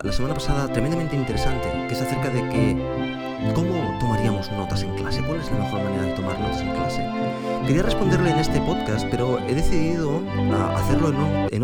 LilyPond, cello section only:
\new Staff \with { instrumentName = "Cello section" } { \clef bass \time 3/4 \key c \major \tempo 4 = 142 c4 c4 c4 | c4 c4 c4 | c4 c4 a,4 | g,4 g,4 g,4 |
c4 c4 c4 | c4 c4 c4 | \key g \major c4 cis4 d4 | g,4 g,4 g,4 |
g,4 g,4 g,4 | }